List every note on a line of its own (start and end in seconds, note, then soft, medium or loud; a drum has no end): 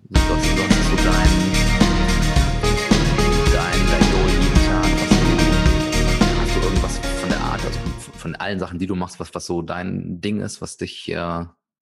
0.15 0.37 D#1 loud
0.15 0.26 D#3 medium
0.15 2.33 F#3 medium
0.15 0.87 D#4 loud
0.15 2.34 A#4 medium
0.15 2.33 D#5 medium
0.15 2.34 A#5 medium
0.15 kick loud
0.15 closed hi-hat medium
0.43 0.54 D#1 medium
0.43 0.50 A#3 medium
0.43 closed hi-hat loud
0.57 0.64 A#3 loud
0.57 closed hi-hat medium
0.70 0.92 D#1 medium
0.70 0.81 D#3 medium
0.70 snare loud
0.70 closed hi-hat medium
0.84 0.91 D#3 loud
0.84 closed hi-hat medium
0.98 1.20 D#1 medium
0.98 1.05 A#3 medium
0.98 1.70 D#4 medium
0.98 closed hi-hat medium
1.11 1.22 D#3 medium
1.11 closed hi-hat medium
1.25 1.36 D#1 loud
1.25 1.36 D#3 medium
1.25 kick loud
1.25 closed hi-hat medium
1.39 closed hi-hat medium
1.53 1.75 D#1 loud
1.53 1.60 A#3 medium
1.53 closed hi-hat loud
1.66 1.74 A#3 loud
1.66 closed hi-hat medium
1.80 1.91 D#1 medium
1.80 1.91 D#3 medium
1.80 2.52 F4 medium
1.80 snare loud
1.80 closed hi-hat medium
1.94 2.05 D#1 medium
1.94 2.01 D#3 medium
2.08 2.30 D#1 medium
2.08 2.15 A#3 loud
2.08 closed hi-hat medium
2.22 2.32 D#3 medium
2.22 closed hi-hat medium
2.36 2.58 D#1 loud
2.36 2.46 C#3 medium
2.36 4.54 F4 medium
2.36 4.54 G#4 medium
2.36 4.54 C#5 medium
2.36 4.54 G#5 medium
2.36 kick loud
2.36 closed hi-hat medium
2.63 2.74 D#1 medium
2.63 2.70 G#3 medium
2.63 2.95 G#4 medium
2.63 closed hi-hat medium
2.77 2.84 G#3 loud
2.77 closed hi-hat medium
2.91 3.12 D#1 medium
2.91 3.01 C#3 medium
2.91 snare loud
2.91 closed hi-hat medium
3.04 3.11 C#3 loud
3.04 closed hi-hat medium
3.18 3.40 D#1 medium
3.18 3.25 G#3 medium
3.18 4.45 G#4 medium
3.18 closed hi-hat medium
3.32 3.42 C#3 medium
3.32 closed hi-hat medium
3.46 3.57 D#1 loud
3.46 3.56 C#3 medium
3.46 kick loud
3.46 closed hi-hat medium
3.60 closed hi-hat medium
3.73 3.95 D#1 loud
3.73 3.80 G#3 medium
3.73 closed hi-hat medium
3.87 3.94 G#3 loud
3.87 closed hi-hat medium
4.01 4.12 D#1 medium
4.01 4.11 C#3 medium
4.01 snare loud
4.01 closed hi-hat medium
4.14 4.25 D#1 medium
4.14 4.21 C#3 loud
4.28 4.50 D#1 medium
4.28 4.35 G#3 loud
4.28 closed hi-hat medium
4.42 4.52 C#3 medium
4.42 closed hi-hat medium
4.55 4.78 D#1 loud
4.55 4.66 D#3 medium
4.55 6.74 F#3 medium
4.55 5.28 D#4 medium
4.55 4.65 F#4 medium
4.55 8.92 A#4 medium
4.55 6.74 D#5 medium
4.55 6.74 A#5 medium
4.55 kick loud
4.55 closed hi-hat medium
4.70 4.79 D#4 medium
4.83 4.94 D#1 loud
4.83 4.90 A#3 medium
4.83 4.92 A#3 medium
4.83 closed hi-hat medium
4.97 5.10 F#3 medium
4.97 5.04 A#3 loud
4.97 closed hi-hat medium
5.11 5.33 D#1 medium
5.11 5.21 D#3 medium
5.11 5.20 F#4 medium
5.11 snare loud
5.11 closed hi-hat medium
5.25 5.32 D#3 loud
5.25 5.34 D#4 medium
5.25 closed hi-hat medium
5.38 5.60 D#1 medium
5.38 5.45 A#3 medium
5.38 5.47 A#3 medium
5.38 6.10 D#4 loud
5.38 closed hi-hat loud
5.52 5.63 D#3 medium
5.52 5.65 F#3 medium
5.52 closed hi-hat medium
5.66 5.77 D#1 loud
5.66 5.76 D#3 medium
5.66 5.75 F#4 medium
5.66 kick loud
5.66 closed hi-hat medium
5.80 5.89 D#4 medium
5.80 closed hi-hat medium
5.92 6.15 D#1 loud
5.92 6.00 A#3 medium
5.92 6.02 A#3 medium
5.92 closed hi-hat loud
6.07 6.20 F#3 medium
6.07 6.14 A#3 loud
6.07 closed hi-hat medium
6.21 6.32 D#1 medium
6.21 6.31 D#3 medium
6.21 6.93 F4 medium
6.21 6.30 F#4 medium
6.21 snare loud
6.21 closed hi-hat medium
6.35 6.46 D#1 medium
6.35 6.42 D#3 loud
6.35 6.44 D#4 medium
6.49 6.70 D#1 medium
6.49 6.55 A#3 loud
6.49 6.57 A#3 medium
6.49 closed hi-hat medium
6.62 6.73 D#3 medium
6.62 6.75 F#3 medium
6.62 closed hi-hat medium
6.76 6.98 D#1 loud
6.76 6.86 A#2 medium
6.76 6.85 F4 medium
6.76 8.94 F4 medium
6.76 8.94 C#5 medium
6.76 8.94 A#5 medium
6.76 kick loud
6.76 closed hi-hat medium
6.90 6.99 C#4 medium
7.03 7.14 D#1 medium
7.03 7.11 F3 medium
7.03 7.12 A#3 medium
7.03 7.36 C#4 medium
7.03 closed hi-hat medium
7.17 7.30 F3 medium
7.17 7.24 F3 loud
7.17 closed hi-hat medium
7.30 7.53 D#1 medium
7.30 7.42 A#2 medium
7.30 7.40 F4 medium
7.30 snare loud
7.30 closed hi-hat medium
7.45 7.52 A#2 loud
7.45 7.54 C#4 medium
7.45 closed hi-hat soft
7.59 7.80 D#1 medium
7.59 7.66 F3 medium
7.59 7.67 A#3 medium
7.59 8.85 A#3 medium
7.59 closed hi-hat loud
7.72 7.83 A#2 medium
7.72 7.86 F3 medium
7.72 closed hi-hat medium
7.86 7.97 D#1 loud
7.86 7.97 A#2 medium
7.86 7.95 F4 medium
7.86 kick loud
7.86 closed hi-hat medium
8.00 8.09 C#4 medium
8.00 closed hi-hat medium
8.13 8.35 D#1 loud
8.13 8.21 A#3 medium
8.13 8.23 A#3 medium
8.13 closed hi-hat medium
8.27 8.34 A#2 medium
8.27 8.41 F3 medium
8.27 closed hi-hat medium
8.41 8.52 D#1 medium
8.41 8.48 A#2 medium
8.41 8.50 F4 medium
8.41 snare loud
8.41 closed hi-hat medium
8.55 8.66 D#1 medium
8.55 8.59 A#3 medium
8.55 8.64 C#4 medium
8.68 8.90 D#1 medium
8.68 8.76 C#3 loud
8.68 8.78 A#3 medium
8.68 closed hi-hat medium
8.82 8.87 F3 medium
8.82 8.96 F3 medium
8.82 closed hi-hat medium